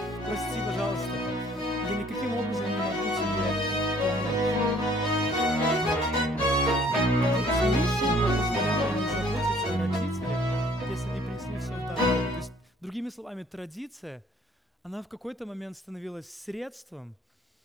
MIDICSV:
0, 0, Header, 1, 6, 480
1, 0, Start_track
1, 0, Key_signature, 5, "major"
1, 0, Tempo, 537153
1, 447, Time_signature, 3, 2, 24, 8
1, 8123, Tempo, 576369
1, 12842, End_track
2, 0, Start_track
2, 0, Title_t, "Violin section"
2, 0, Program_c, 0, 48
2, 200, Note_on_c, 0, 78, 104
2, 676, Note_off_c, 0, 78, 0
2, 679, Note_on_c, 0, 76, 96
2, 922, Note_on_c, 0, 75, 96
2, 926, Note_off_c, 0, 76, 0
2, 1158, Note_on_c, 0, 71, 100
2, 1167, Note_off_c, 0, 75, 0
2, 1405, Note_off_c, 0, 71, 0
2, 1406, Note_on_c, 0, 75, 93
2, 1645, Note_off_c, 0, 75, 0
2, 1651, Note_on_c, 0, 78, 106
2, 1722, Note_off_c, 0, 78, 0
2, 1898, Note_on_c, 0, 71, 100
2, 2119, Note_on_c, 0, 70, 102
2, 2131, Note_off_c, 0, 71, 0
2, 2169, Note_off_c, 0, 70, 0
2, 2244, Note_on_c, 0, 71, 94
2, 2366, Note_off_c, 0, 71, 0
2, 2369, Note_on_c, 0, 75, 104
2, 2491, Note_off_c, 0, 75, 0
2, 2499, Note_on_c, 0, 76, 102
2, 2606, Note_on_c, 0, 78, 115
2, 2613, Note_off_c, 0, 76, 0
2, 2840, Note_on_c, 0, 76, 111
2, 2848, Note_off_c, 0, 78, 0
2, 3077, Note_on_c, 0, 75, 127
2, 3083, Note_off_c, 0, 76, 0
2, 3560, Note_off_c, 0, 75, 0
2, 3572, Note_on_c, 0, 73, 120
2, 3802, Note_on_c, 0, 71, 113
2, 3804, Note_off_c, 0, 73, 0
2, 4043, Note_off_c, 0, 71, 0
2, 4048, Note_on_c, 0, 70, 124
2, 4276, Note_on_c, 0, 71, 113
2, 4284, Note_off_c, 0, 70, 0
2, 4512, Note_off_c, 0, 71, 0
2, 4514, Note_on_c, 0, 75, 127
2, 4754, Note_on_c, 0, 78, 123
2, 4755, Note_off_c, 0, 75, 0
2, 4992, Note_off_c, 0, 78, 0
2, 4998, Note_on_c, 0, 76, 127
2, 5116, Note_off_c, 0, 76, 0
2, 5116, Note_on_c, 0, 78, 127
2, 5238, Note_off_c, 0, 78, 0
2, 5241, Note_on_c, 0, 80, 127
2, 5289, Note_off_c, 0, 80, 0
2, 5380, Note_on_c, 0, 82, 127
2, 5424, Note_off_c, 0, 82, 0
2, 5490, Note_on_c, 0, 83, 127
2, 5561, Note_off_c, 0, 83, 0
2, 5729, Note_on_c, 0, 85, 122
2, 5960, Note_off_c, 0, 85, 0
2, 5970, Note_on_c, 0, 82, 127
2, 6205, Note_off_c, 0, 82, 0
2, 6209, Note_on_c, 0, 75, 127
2, 6280, Note_off_c, 0, 75, 0
2, 6460, Note_on_c, 0, 73, 127
2, 6568, Note_off_c, 0, 73, 0
2, 6582, Note_on_c, 0, 75, 119
2, 6684, Note_on_c, 0, 76, 127
2, 6690, Note_off_c, 0, 75, 0
2, 6801, Note_off_c, 0, 76, 0
2, 6817, Note_on_c, 0, 78, 118
2, 6920, Note_on_c, 0, 80, 127
2, 6927, Note_off_c, 0, 78, 0
2, 7158, Note_off_c, 0, 80, 0
2, 7172, Note_on_c, 0, 80, 119
2, 7243, Note_off_c, 0, 80, 0
2, 7400, Note_on_c, 0, 78, 124
2, 7635, Note_off_c, 0, 78, 0
2, 7640, Note_on_c, 0, 75, 127
2, 7882, Note_off_c, 0, 75, 0
2, 7883, Note_on_c, 0, 73, 115
2, 8004, Note_off_c, 0, 73, 0
2, 8015, Note_on_c, 0, 75, 109
2, 8118, Note_on_c, 0, 78, 115
2, 8131, Note_off_c, 0, 75, 0
2, 8237, Note_off_c, 0, 78, 0
2, 8256, Note_on_c, 0, 80, 97
2, 8355, Note_on_c, 0, 82, 114
2, 8363, Note_off_c, 0, 80, 0
2, 8589, Note_off_c, 0, 82, 0
2, 8589, Note_on_c, 0, 78, 99
2, 8656, Note_off_c, 0, 78, 0
2, 8825, Note_on_c, 0, 76, 98
2, 8891, Note_off_c, 0, 76, 0
2, 9062, Note_on_c, 0, 76, 88
2, 9542, Note_off_c, 0, 76, 0
2, 9555, Note_on_c, 0, 75, 73
2, 10042, Note_off_c, 0, 75, 0
2, 10536, Note_on_c, 0, 83, 103
2, 10800, Note_off_c, 0, 83, 0
2, 12842, End_track
3, 0, Start_track
3, 0, Title_t, "Viola section"
3, 0, Program_c, 1, 48
3, 0, Note_on_c, 1, 68, 86
3, 195, Note_on_c, 1, 66, 87
3, 202, Note_off_c, 1, 68, 0
3, 674, Note_off_c, 1, 66, 0
3, 681, Note_on_c, 1, 64, 86
3, 920, Note_on_c, 1, 63, 82
3, 926, Note_off_c, 1, 64, 0
3, 1158, Note_on_c, 1, 59, 82
3, 1166, Note_off_c, 1, 63, 0
3, 1404, Note_on_c, 1, 63, 100
3, 1405, Note_off_c, 1, 59, 0
3, 1644, Note_off_c, 1, 63, 0
3, 1647, Note_on_c, 1, 66, 88
3, 1890, Note_off_c, 1, 66, 0
3, 1893, Note_on_c, 1, 59, 83
3, 1964, Note_off_c, 1, 59, 0
3, 2135, Note_on_c, 1, 58, 81
3, 2251, Note_off_c, 1, 58, 0
3, 2260, Note_on_c, 1, 59, 84
3, 2373, Note_on_c, 1, 63, 94
3, 2374, Note_off_c, 1, 59, 0
3, 2491, Note_on_c, 1, 64, 92
3, 2493, Note_off_c, 1, 63, 0
3, 2540, Note_off_c, 1, 64, 0
3, 2613, Note_on_c, 1, 66, 103
3, 2847, Note_off_c, 1, 66, 0
3, 2855, Note_on_c, 1, 64, 102
3, 3091, Note_off_c, 1, 64, 0
3, 3094, Note_on_c, 1, 63, 98
3, 3569, Note_off_c, 1, 63, 0
3, 3570, Note_on_c, 1, 61, 97
3, 3808, Note_off_c, 1, 61, 0
3, 3811, Note_on_c, 1, 59, 105
3, 4043, Note_on_c, 1, 58, 105
3, 4047, Note_off_c, 1, 59, 0
3, 4275, Note_on_c, 1, 59, 114
3, 4277, Note_off_c, 1, 58, 0
3, 4346, Note_off_c, 1, 59, 0
3, 4518, Note_on_c, 1, 63, 105
3, 4748, Note_on_c, 1, 66, 127
3, 4753, Note_off_c, 1, 63, 0
3, 4820, Note_off_c, 1, 66, 0
3, 4995, Note_on_c, 1, 64, 123
3, 5110, Note_on_c, 1, 66, 121
3, 5115, Note_off_c, 1, 64, 0
3, 5228, Note_on_c, 1, 68, 122
3, 5235, Note_off_c, 1, 66, 0
3, 5352, Note_on_c, 1, 70, 110
3, 5354, Note_off_c, 1, 68, 0
3, 5477, Note_off_c, 1, 70, 0
3, 5479, Note_on_c, 1, 71, 127
3, 5550, Note_off_c, 1, 71, 0
3, 5716, Note_on_c, 1, 73, 127
3, 5953, Note_off_c, 1, 73, 0
3, 5959, Note_on_c, 1, 70, 117
3, 6030, Note_off_c, 1, 70, 0
3, 6191, Note_on_c, 1, 63, 121
3, 6431, Note_off_c, 1, 63, 0
3, 6440, Note_on_c, 1, 61, 117
3, 6547, Note_on_c, 1, 63, 112
3, 6560, Note_off_c, 1, 61, 0
3, 6665, Note_on_c, 1, 64, 124
3, 6673, Note_off_c, 1, 63, 0
3, 6789, Note_off_c, 1, 64, 0
3, 6790, Note_on_c, 1, 66, 113
3, 6907, Note_on_c, 1, 68, 124
3, 6914, Note_off_c, 1, 66, 0
3, 7127, Note_off_c, 1, 68, 0
3, 7138, Note_on_c, 1, 68, 127
3, 7380, Note_on_c, 1, 66, 108
3, 7383, Note_off_c, 1, 68, 0
3, 7625, Note_on_c, 1, 63, 115
3, 7630, Note_off_c, 1, 66, 0
3, 7868, Note_on_c, 1, 61, 109
3, 7870, Note_off_c, 1, 63, 0
3, 7985, Note_on_c, 1, 63, 103
3, 7997, Note_off_c, 1, 61, 0
3, 8104, Note_on_c, 1, 66, 115
3, 8116, Note_off_c, 1, 63, 0
3, 8223, Note_on_c, 1, 68, 84
3, 8230, Note_off_c, 1, 66, 0
3, 8342, Note_on_c, 1, 70, 101
3, 8345, Note_off_c, 1, 68, 0
3, 8571, Note_on_c, 1, 66, 95
3, 8582, Note_off_c, 1, 70, 0
3, 8814, Note_on_c, 1, 64, 85
3, 8818, Note_off_c, 1, 66, 0
3, 9050, Note_off_c, 1, 64, 0
3, 9060, Note_on_c, 1, 64, 98
3, 9541, Note_off_c, 1, 64, 0
3, 9548, Note_on_c, 1, 63, 73
3, 10039, Note_off_c, 1, 63, 0
3, 10528, Note_on_c, 1, 59, 102
3, 10796, Note_off_c, 1, 59, 0
3, 12842, End_track
4, 0, Start_track
4, 0, Title_t, "Violin section"
4, 0, Program_c, 2, 48
4, 0, Note_on_c, 2, 61, 73
4, 208, Note_on_c, 2, 64, 70
4, 444, Note_off_c, 2, 64, 0
4, 445, Note_off_c, 2, 61, 0
4, 453, Note_on_c, 2, 59, 71
4, 454, Note_on_c, 2, 63, 71
4, 929, Note_off_c, 2, 59, 0
4, 929, Note_off_c, 2, 63, 0
4, 939, Note_on_c, 2, 59, 76
4, 940, Note_on_c, 2, 63, 80
4, 1401, Note_off_c, 2, 63, 0
4, 1404, Note_off_c, 2, 59, 0
4, 1412, Note_on_c, 2, 63, 76
4, 1415, Note_on_c, 2, 59, 76
4, 1881, Note_off_c, 2, 63, 0
4, 1883, Note_off_c, 2, 59, 0
4, 1891, Note_on_c, 2, 63, 80
4, 1894, Note_on_c, 2, 59, 82
4, 2353, Note_off_c, 2, 59, 0
4, 2354, Note_off_c, 2, 63, 0
4, 2364, Note_on_c, 2, 59, 91
4, 2364, Note_on_c, 2, 63, 85
4, 2837, Note_off_c, 2, 59, 0
4, 2838, Note_off_c, 2, 63, 0
4, 2849, Note_on_c, 2, 63, 82
4, 2851, Note_on_c, 2, 58, 77
4, 3311, Note_off_c, 2, 63, 0
4, 3322, Note_on_c, 2, 59, 84
4, 3322, Note_on_c, 2, 63, 96
4, 3327, Note_off_c, 2, 58, 0
4, 3793, Note_off_c, 2, 63, 0
4, 3795, Note_off_c, 2, 59, 0
4, 3805, Note_on_c, 2, 59, 102
4, 3808, Note_on_c, 2, 63, 93
4, 4273, Note_off_c, 2, 59, 0
4, 4274, Note_off_c, 2, 63, 0
4, 4284, Note_on_c, 2, 63, 98
4, 4289, Note_on_c, 2, 59, 99
4, 4750, Note_off_c, 2, 63, 0
4, 4752, Note_off_c, 2, 59, 0
4, 4771, Note_on_c, 2, 63, 93
4, 4772, Note_on_c, 2, 59, 100
4, 4843, Note_off_c, 2, 59, 0
4, 4843, Note_off_c, 2, 63, 0
4, 5005, Note_on_c, 2, 59, 94
4, 5007, Note_on_c, 2, 63, 86
4, 5076, Note_off_c, 2, 59, 0
4, 5078, Note_off_c, 2, 63, 0
4, 5246, Note_on_c, 2, 59, 100
4, 5247, Note_on_c, 2, 63, 91
4, 5317, Note_off_c, 2, 59, 0
4, 5318, Note_off_c, 2, 63, 0
4, 5487, Note_on_c, 2, 59, 91
4, 5488, Note_on_c, 2, 63, 89
4, 5558, Note_off_c, 2, 59, 0
4, 5559, Note_off_c, 2, 63, 0
4, 5725, Note_on_c, 2, 64, 86
4, 5728, Note_on_c, 2, 58, 84
4, 5796, Note_off_c, 2, 64, 0
4, 5799, Note_off_c, 2, 58, 0
4, 5959, Note_on_c, 2, 58, 91
4, 5960, Note_on_c, 2, 64, 90
4, 6031, Note_off_c, 2, 58, 0
4, 6032, Note_off_c, 2, 64, 0
4, 6196, Note_on_c, 2, 56, 101
4, 6196, Note_on_c, 2, 63, 104
4, 6267, Note_off_c, 2, 56, 0
4, 6267, Note_off_c, 2, 63, 0
4, 6444, Note_on_c, 2, 56, 90
4, 6447, Note_on_c, 2, 63, 91
4, 6516, Note_off_c, 2, 56, 0
4, 6518, Note_off_c, 2, 63, 0
4, 6673, Note_on_c, 2, 63, 98
4, 6674, Note_on_c, 2, 56, 90
4, 6744, Note_off_c, 2, 63, 0
4, 6745, Note_off_c, 2, 56, 0
4, 6916, Note_on_c, 2, 63, 94
4, 6918, Note_on_c, 2, 56, 95
4, 6988, Note_off_c, 2, 63, 0
4, 6989, Note_off_c, 2, 56, 0
4, 7157, Note_on_c, 2, 61, 86
4, 7159, Note_off_c, 2, 61, 0
4, 7159, Note_on_c, 2, 61, 85
4, 7231, Note_off_c, 2, 61, 0
4, 7399, Note_on_c, 2, 61, 83
4, 7401, Note_off_c, 2, 61, 0
4, 7401, Note_on_c, 2, 61, 84
4, 7473, Note_off_c, 2, 61, 0
4, 7642, Note_on_c, 2, 59, 97
4, 7643, Note_on_c, 2, 63, 92
4, 7713, Note_off_c, 2, 59, 0
4, 7714, Note_off_c, 2, 63, 0
4, 7871, Note_on_c, 2, 59, 86
4, 7872, Note_on_c, 2, 63, 80
4, 7942, Note_off_c, 2, 59, 0
4, 7943, Note_off_c, 2, 63, 0
4, 8116, Note_on_c, 2, 59, 82
4, 8117, Note_on_c, 2, 63, 86
4, 8183, Note_off_c, 2, 59, 0
4, 8184, Note_off_c, 2, 63, 0
4, 8348, Note_on_c, 2, 59, 75
4, 8349, Note_on_c, 2, 63, 75
4, 8415, Note_off_c, 2, 59, 0
4, 8416, Note_off_c, 2, 63, 0
4, 8570, Note_on_c, 2, 58, 66
4, 8574, Note_on_c, 2, 64, 68
4, 8636, Note_off_c, 2, 58, 0
4, 8641, Note_off_c, 2, 64, 0
4, 8816, Note_on_c, 2, 64, 67
4, 8818, Note_on_c, 2, 58, 67
4, 8882, Note_off_c, 2, 64, 0
4, 8884, Note_off_c, 2, 58, 0
4, 9060, Note_on_c, 2, 59, 75
4, 9063, Note_on_c, 2, 63, 68
4, 9126, Note_off_c, 2, 59, 0
4, 9129, Note_off_c, 2, 63, 0
4, 9302, Note_on_c, 2, 59, 64
4, 9302, Note_on_c, 2, 63, 63
4, 9369, Note_off_c, 2, 59, 0
4, 9369, Note_off_c, 2, 63, 0
4, 9545, Note_on_c, 2, 59, 80
4, 9612, Note_off_c, 2, 59, 0
4, 9787, Note_on_c, 2, 58, 71
4, 9912, Note_off_c, 2, 58, 0
4, 9927, Note_on_c, 2, 59, 69
4, 10042, Note_on_c, 2, 63, 76
4, 10045, Note_off_c, 2, 59, 0
4, 10164, Note_off_c, 2, 63, 0
4, 10168, Note_on_c, 2, 64, 76
4, 10281, Note_on_c, 2, 66, 76
4, 10289, Note_off_c, 2, 64, 0
4, 10522, Note_off_c, 2, 66, 0
4, 10530, Note_on_c, 2, 63, 105
4, 10534, Note_on_c, 2, 71, 103
4, 10797, Note_off_c, 2, 63, 0
4, 10799, Note_off_c, 2, 71, 0
4, 12842, End_track
5, 0, Start_track
5, 0, Title_t, "Cello section"
5, 0, Program_c, 3, 48
5, 0, Note_on_c, 3, 46, 74
5, 448, Note_off_c, 3, 46, 0
5, 451, Note_on_c, 3, 47, 82
5, 1414, Note_off_c, 3, 47, 0
5, 1416, Note_on_c, 3, 46, 76
5, 1895, Note_off_c, 3, 46, 0
5, 1896, Note_on_c, 3, 44, 86
5, 2834, Note_off_c, 3, 44, 0
5, 2850, Note_on_c, 3, 43, 92
5, 3317, Note_off_c, 3, 43, 0
5, 3324, Note_on_c, 3, 44, 105
5, 4728, Note_off_c, 3, 44, 0
5, 4756, Note_on_c, 3, 51, 126
5, 5181, Note_off_c, 3, 51, 0
5, 5234, Note_on_c, 3, 51, 111
5, 5661, Note_off_c, 3, 51, 0
5, 5716, Note_on_c, 3, 49, 115
5, 6142, Note_off_c, 3, 49, 0
5, 6194, Note_on_c, 3, 47, 120
5, 6620, Note_off_c, 3, 47, 0
5, 6670, Note_on_c, 3, 47, 106
5, 7096, Note_off_c, 3, 47, 0
5, 7154, Note_on_c, 3, 46, 115
5, 7580, Note_off_c, 3, 46, 0
5, 7639, Note_on_c, 3, 44, 123
5, 8068, Note_off_c, 3, 44, 0
5, 8124, Note_on_c, 3, 44, 98
5, 8533, Note_off_c, 3, 44, 0
5, 8586, Note_on_c, 3, 42, 95
5, 9010, Note_off_c, 3, 42, 0
5, 9072, Note_on_c, 3, 47, 84
5, 9499, Note_off_c, 3, 47, 0
5, 9555, Note_on_c, 3, 47, 78
5, 9985, Note_off_c, 3, 47, 0
5, 10045, Note_on_c, 3, 47, 75
5, 10475, Note_off_c, 3, 47, 0
5, 10532, Note_on_c, 3, 47, 115
5, 10798, Note_off_c, 3, 47, 0
5, 12842, End_track
6, 0, Start_track
6, 0, Title_t, "Double bass section"
6, 0, Program_c, 4, 48
6, 0, Note_on_c, 4, 34, 81
6, 450, Note_off_c, 4, 34, 0
6, 451, Note_on_c, 4, 35, 73
6, 1409, Note_on_c, 4, 34, 78
6, 1414, Note_off_c, 4, 35, 0
6, 1892, Note_off_c, 4, 34, 0
6, 1893, Note_on_c, 4, 32, 78
6, 2832, Note_off_c, 4, 32, 0
6, 2856, Note_on_c, 4, 31, 93
6, 3320, Note_off_c, 4, 31, 0
6, 3331, Note_on_c, 4, 32, 96
6, 4732, Note_off_c, 4, 32, 0
6, 4760, Note_on_c, 4, 39, 111
6, 5184, Note_off_c, 4, 39, 0
6, 5238, Note_on_c, 4, 39, 116
6, 5664, Note_off_c, 4, 39, 0
6, 5720, Note_on_c, 4, 37, 118
6, 6143, Note_off_c, 4, 37, 0
6, 6200, Note_on_c, 4, 35, 120
6, 6623, Note_off_c, 4, 35, 0
6, 6681, Note_on_c, 4, 35, 109
6, 7102, Note_off_c, 4, 35, 0
6, 7163, Note_on_c, 4, 34, 117
6, 7585, Note_off_c, 4, 34, 0
6, 7639, Note_on_c, 4, 32, 111
6, 8068, Note_off_c, 4, 32, 0
6, 8122, Note_on_c, 4, 32, 91
6, 8532, Note_off_c, 4, 32, 0
6, 8591, Note_on_c, 4, 30, 90
6, 9012, Note_off_c, 4, 30, 0
6, 9069, Note_on_c, 4, 35, 76
6, 9498, Note_off_c, 4, 35, 0
6, 9553, Note_on_c, 4, 35, 76
6, 9984, Note_off_c, 4, 35, 0
6, 10043, Note_on_c, 4, 35, 71
6, 10474, Note_off_c, 4, 35, 0
6, 10532, Note_on_c, 4, 35, 101
6, 10798, Note_off_c, 4, 35, 0
6, 12842, End_track
0, 0, End_of_file